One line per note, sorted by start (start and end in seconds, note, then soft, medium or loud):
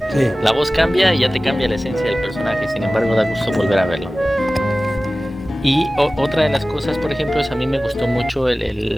0.00 0.14 F4 medium
0.00 0.14 C5 soft
0.00 0.10 D#5 medium
0.00 0.14 D#5 medium
0.09 0.78 D#3 medium
0.09 0.56 A3 soft
0.09 0.98 C#4 soft
0.09 0.56 C#4 soft
0.09 0.99 F#4 soft
0.09 0.56 F#4 medium
0.09 1.00 A4 soft
0.09 0.36 C#5 medium
0.15 1.01 D#5 medium
0.34 1.68 A4 medium
0.79 1.42 F#3 medium
0.79 1.43 C4 medium
0.98 1.88 G#2 medium
0.98 1.87 C4 medium
0.98 1.88 F#4 medium
1.02 1.89 A4 soft
1.02 1.22 F#5 medium
1.24 1.44 F#5 medium
1.45 1.87 F#3 medium
1.45 1.87 A3 medium
1.45 1.87 C4 medium
1.45 1.87 G#5 soft
1.88 2.77 C#3 medium
1.88 2.19 E3 medium
1.88 2.20 B3 soft
1.88 2.77 C#4 medium
1.88 2.19 D#4 medium
1.88 2.78 E4 soft
1.88 2.33 B4 medium
1.93 2.79 B4 soft
1.93 2.80 D#5 medium
2.35 2.65 E3 medium
2.35 2.66 B3 medium
2.35 2.66 D#4 medium
2.35 2.76 D#5 loud
2.78 3.67 A#2 medium
2.78 2.99 F3 medium
2.78 2.99 G#3 medium
2.78 3.66 D4 soft
2.78 2.99 D4 medium
2.78 3.67 G#4 soft
2.78 3.68 A#4 soft
2.78 3.51 E5 loud
2.84 3.70 F4 medium
3.03 3.44 F3 medium
3.03 3.44 G#3 medium
3.03 3.44 D4 medium
3.48 4.33 A3 medium
3.48 4.33 C#4 medium
3.48 4.34 F#4 medium
3.48 3.93 D#5 medium
3.67 4.37 D#3 medium
3.67 4.56 C#4 soft
3.67 4.57 F#4 soft
3.71 4.58 A4 soft
3.71 4.59 D#5 soft
4.15 4.40 C#5 loud
4.37 5.00 F#3 medium
4.37 5.00 C4 medium
4.37 5.01 D#4 medium
4.37 5.27 C5 loud
4.56 5.46 G#2 medium
4.56 5.45 C4 soft
4.56 5.46 F#4 soft
4.56 5.47 G#4 soft
4.62 5.48 D#5 medium
5.04 5.45 F#3 medium
5.04 5.45 C4 medium
5.04 5.45 D#4 medium
5.48 6.35 C#3 medium
5.48 5.93 E3 soft
5.48 5.93 B3 medium
5.48 5.93 D#4 medium
5.72 5.97 G#5 medium
5.95 6.16 F#5 medium
6.16 6.79 E3 medium
6.16 6.79 B3 medium
6.16 6.79 D#4 medium
6.16 6.41 D#5 medium
6.39 7.25 G#2 medium
6.39 6.60 E5 medium
6.61 6.85 G#4 medium
6.83 7.11 E3 medium
6.83 7.12 B3 medium
6.83 7.12 D#4 medium
6.83 7.07 B4 medium
7.05 7.30 D#5 medium
7.27 8.14 C#3 medium
7.27 7.71 B3 soft
7.27 7.71 F4 soft
7.27 7.71 A4 medium
7.27 7.49 F5 medium
7.50 7.75 A4 medium
7.74 7.95 C#5 medium
7.94 8.30 B3 medium
7.94 8.30 F4 medium
7.94 8.30 A4 medium
7.94 8.21 E5 medium
8.16 8.30 C#3 medium
8.16 8.30 F5 medium